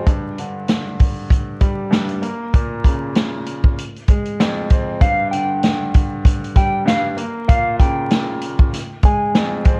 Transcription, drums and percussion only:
0.06 kick loud
0.06 closed hi-hat medium
0.38 closed hi-hat medium
0.68 snare loud
0.68 closed hi-hat medium
0.99 kick medium
0.99 open hi-hat medium
1.30 kick loud
1.30 closed hi-hat medium
1.61 kick medium
1.61 closed hi-hat medium
1.93 snare loud
1.93 closed hi-hat medium
2.09 closed hi-hat medium
2.22 closed hi-hat medium
2.54 kick loud
2.54 closed hi-hat medium
2.84 kick medium
2.84 closed hi-hat medium
3.15 snare loud
3.15 closed hi-hat medium
3.47 closed hi-hat medium
3.64 kick medium
3.79 closed hi-hat medium
3.97 closed hi-hat medium
4.08 kick medium
4.08 closed hi-hat medium
4.25 closed hi-hat soft
4.40 snare loud
4.40 closed hi-hat medium
4.70 kick loud
4.70 closed hi-hat medium
5.01 kick loud
5.01 closed hi-hat medium
5.33 closed hi-hat medium
5.63 snare loud
5.63 closed hi-hat medium
5.94 kick loud
5.94 closed hi-hat medium
6.25 kick loud
6.25 closed hi-hat medium
6.44 closed hi-hat medium
6.56 kick medium
6.56 closed hi-hat medium
6.88 snare loud
6.88 closed hi-hat medium
7.17 closed hi-hat medium
7.49 kick loud
7.49 closed hi-hat medium
7.79 kick medium
7.79 closed hi-hat medium
8.10 snare loud
8.10 closed hi-hat medium
8.41 closed hi-hat medium
8.59 kick medium
8.73 snare soft
8.73 closed hi-hat medium
9.03 kick medium
9.03 closed hi-hat medium
9.35 snare loud
9.35 closed hi-hat medium
9.65 kick loud
9.65 closed hi-hat medium

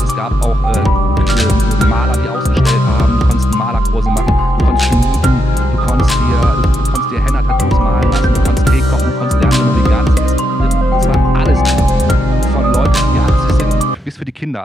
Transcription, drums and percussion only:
0.10 closed hi-hat medium
0.43 closed hi-hat medium
0.74 closed hi-hat medium
0.85 kick medium
1.17 kick medium
1.28 clap medium
1.38 clap loud
1.50 kick loud
1.50 closed hi-hat medium
1.60 closed hi-hat medium
1.71 closed hi-hat medium
1.81 kick loud
1.81 closed hi-hat medium
2.14 closed hi-hat medium
2.45 closed hi-hat medium
2.57 kick medium
2.67 clap loud
2.67 closed hi-hat medium
3.00 kick loud
3.21 kick loud
3.31 closed hi-hat medium
3.43 closed hi-hat medium
3.53 closed hi-hat medium
3.85 closed hi-hat medium
4.17 closed hi-hat medium
4.28 kick medium
4.60 kick medium
4.81 clap loud
4.92 kick loud
4.92 closed hi-hat medium
5.03 closed hi-hat medium
5.14 closed hi-hat medium
5.24 kick loud
5.24 closed hi-hat medium
5.57 closed hi-hat medium
5.88 closed hi-hat medium
6.00 kick medium
6.10 clap loud
6.10 closed hi-hat medium
6.43 kick loud
6.64 kick loud
6.74 closed hi-hat medium
6.85 closed hi-hat medium
6.95 closed hi-hat medium
7.28 closed hi-hat medium
7.60 cross-stick medium
7.60 closed hi-hat medium
7.71 kick medium
8.03 kick medium
8.03 cross-stick medium
8.14 clap medium
8.24 kick medium
8.35 kick medium
8.35 closed hi-hat medium
8.45 kick medium
8.45 closed hi-hat medium
8.57 kick medium
8.57 closed hi-hat medium
8.67 kick loud
8.67 closed hi-hat medium
8.67 crash loud
9.00 closed hi-hat medium
9.31 closed hi-hat medium
9.43 kick loud
9.53 clap loud
9.53 closed hi-hat medium
9.85 kick loud
10.07 kick loud
10.17 cross-stick loud
10.17 closed hi-hat medium
10.28 closed hi-hat medium
10.38 closed hi-hat medium
10.71 closed hi-hat medium
11.03 closed hi-hat medium
11.14 kick loud
11.46 kick medium
11.67 clap loud
11.78 kick loud
11.78 closed hi-hat medium
11.88 closed hi-hat medium
12.00 closed hi-hat medium
12.10 kick loud
12.10 closed hi-hat medium
12.43 closed hi-hat medium
12.74 closed hi-hat medium
12.85 kick medium
12.96 clap loud
12.96 closed hi-hat medium
13.28 kick loud
13.50 kick loud
13.60 cross-stick loud
13.60 closed hi-hat medium
13.71 closed hi-hat medium
13.81 closed hi-hat medium

